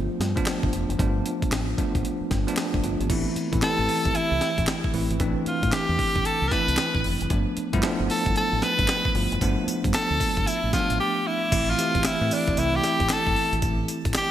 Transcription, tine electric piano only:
Already playing: F3 A3 B3 D4 F4
0.36 F3 A3 B3 D4
0.99 F3 A3 B3 D4
1.78 F3 A3 B3 D4
2.47 F3 A3 B3 D4
2.73 F3 D4
2.84 A3 F4
3.00 B3 G4
3.09 E3 A3 C4 E4
3.52 E3 A3 C4 E4
3.62 E3 A3 C4 G4
4.93 E3 A3 C4 E4
5.20 E3 A3 C4 D4
6.51 E3 A3 C4 E4
7.30 F3 A3 B3 D4
7.73 F3 A3 B3 E4
7.83 F3 A3 B3 D4
9.14 F3 A3 B3 F4
9.42 F3 A3 B3 D4
10.73 F3 A3 B3 D4
11.52 E3 A3 C4 E4
11.78 E3 A3 C4 G4
12.21 E3 A3 C4 E4
12.58 E3 A3 C4 E4

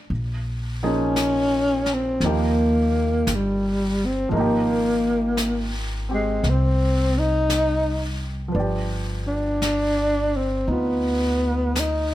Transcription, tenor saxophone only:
0.87 C#4
1.94 C4
2.28 A#3
3.35 G3
4.06 C4
4.31 G#3
4.39 A#3
6.14 G#3
6.50 C4
7.19 D#4
9.27 D4
10.37 C4
10.70 B3
11.79 D#4

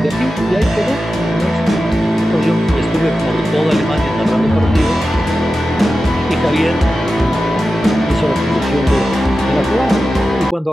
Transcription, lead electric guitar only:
0.00 A#5
0.13 A5
0.24 G#5
0.38 A5
3.97 E4 E5
4.50 C#4 C#5
4.76 E4 E5
5.01 D4 D5
5.80 C#4 C#5
6.06 B3 B4
6.54 D4 D5
6.80 C#4 C#5
7.08 B3 B4
7.33 B3 B4
7.60 A3 A4
8.08 E4 E5
8.64 C4 C5
8.88 E4 E5
9.14 D4 D5
9.90 C4 C5
10.17 B3 B4

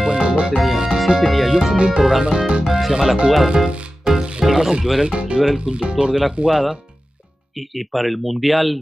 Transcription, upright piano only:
0.20 C4 F4 G#4
0.73 C#4 F4 A#4
0.91 C#4 F4 A#4
1.61 C#4 F4 A#4
2.13 C4 D#4 G#4
2.31 C4 D#4 F4
3.01 C4 D#4 G#4
3.37 C4 F4 G#4
3.54 C4 F4 G#4
4.07 C4 F4 G#4
4.42 C4 F4 G#4
5.12 C4 F4 G#4
5.30 C4 F4 G4
5.82 C4 F4 G4
6.52 C#4 F4 A#4
6.70 C#4 F4 A#4
7.23 C#4 F4 C#5

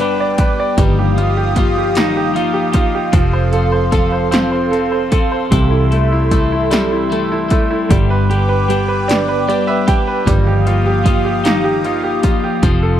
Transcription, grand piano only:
Already playing: G3 D4 D5
0.00 B4
0.20 D5
0.40 B4
0.60 D5
0.79 G3
0.99 G4
1.18 F4
1.37 G4
1.58 F4
1.78 G4
1.97 D#4
2.17 G4
2.35 F4
2.54 G4
2.74 F4
2.95 G4
3.14 F3
3.33 C5
3.53 A4
3.72 C5
3.92 A4
4.12 C5
4.31 C4
4.52 C5
4.71 A4
4.92 C5
5.12 A4
5.32 C5
5.51 C3
5.71 E4
5.92 A3
6.12 E4
6.32 A3
6.52 E4
6.71 G3
6.92 E4
7.12 A3
7.32 E4
7.52 A3
7.71 E4
7.91 G3
8.10 B4
8.30 G4
8.49 B4
8.69 G4
8.88 B4
9.08 D4
9.28 B4
9.48 G4 D5
9.67 B4 E5
9.87 G4 G5
10.07 B4
10.27 G3
10.47 G4
10.67 F4
10.86 G4
11.06 F4
11.25 G4
11.45 D#4
11.64 G4
11.85 F4
12.04 G4
12.23 F4
12.44 G4
12.63 F3
12.83 A4

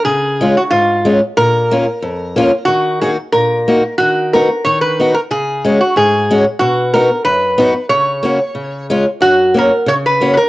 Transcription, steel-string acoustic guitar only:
0.06 C#3
0.41 G#3 C#4 F4
0.71 G#2
1.05 G#3 C#4 F4
1.37 A#2
1.71 A#3 C#4 F4
2.02 F2
2.36 A#3 C#4 F4
2.68 D#3
3.01 A#3 D#4 F#4
3.33 A#2
3.68 A#3 D#4 F#4
4.00 D#3
4.34 B3 D#4 F#4
4.66 D#3
5.00 B3 D#4 F#4
5.31 C#3
5.65 G#3 C#4 F#4
5.96 G#2
6.30 G#3 C#4 F#4
6.61 B2
6.94 B3 D#4 F#4
7.25 F#2
7.58 B3 D#4 F#4
7.90 C#3
8.23 A#3 C#4 F#4
8.55 C#3
8.90 G#3 C#4 F4
9.21 F#2
9.54 A#3 C#4 F#4
9.86 C#3
10.21 A#3 C#4 F#4

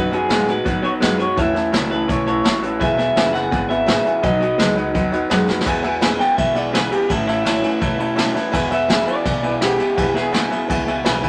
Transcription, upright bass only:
Already playing: F#2
0.29 A2
0.66 G#2
0.83 muted upright bass stroke
1.02 F#2
1.38 E2
1.73 C#2
2.09 B1
2.45 A1
2.81 E1
3.16 F#1
3.53 G#1
3.87 A1
4.24 B1
4.59 C#2
4.95 D#2
5.31 F#2
5.66 E2
6.38 B1
7.10 A1
7.82 E1
8.54 E1
9.25 B1
9.98 E1
10.70 C#2
11.05 B1

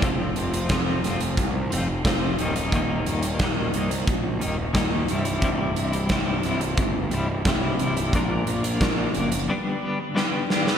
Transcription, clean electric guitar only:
0.02 F2 C3 F3 A3 C4 F4
0.54 F3 A3 C4 F4
0.69 F2 C3 F3 A3 C4 F4
1.04 F3 A3 C4 F4
1.22 muted clean electric guitar stroke
1.70 F3 A3 C4 F4
1.88 muted clean electric guitar stroke
2.05 F2 C3 F3 A3 C4 F4
2.39 D#2 A#2 D#3 G3 A#3 D#4
2.56 D#3 G3 A#3 D#4
2.74 D#2 A#2 D#3 G3 A#3 D#4
3.24 D#3 G3 A#3 D#4
3.42 D#2 A#2 D#3 G3 A#3 D#4
3.74 D#3 G3 A#3 D#4
3.92 muted clean electric guitar stroke
4.40 D#3 G3 A#3 D#4
4.58 muted clean electric guitar stroke
4.73 D#2 A#2 D#3 G3 A#3 D#4
5.09 C2 G2 C3 G3 E4
5.25 C3 G3 E4
5.42 C2 G2 C3 G3 E4
5.92 C3 G3 E4
6.09 C2 G2 C3 G3 E4
6.44 G2 C3 G3 E4
6.62 muted clean electric guitar stroke
7.11 G2 C3 G3 E4
7.29 muted clean electric guitar stroke
7.46 C2 G2 C3 G3 E4
7.79 G2 C3 G3 E4
7.97 C3 G3 E4
8.14 A#2 F3 A#3 D4 F4 A#4
8.63 A#3 D4 F4 A#4
8.80 A#2 F3 A#3 D4 F4 A#4
9.15 A#3 D4 F4 A#4
9.32 muted clean electric guitar stroke
9.48 G2 D3 G3 B3 D4 G4
9.82 G3 B3 D4 G4
10.00 muted clean electric guitar stroke
10.14 G2 D3 G3 B3 D4 G4
10.49 G3 B3 D4 G4
10.66 G3 B3 D4 G4

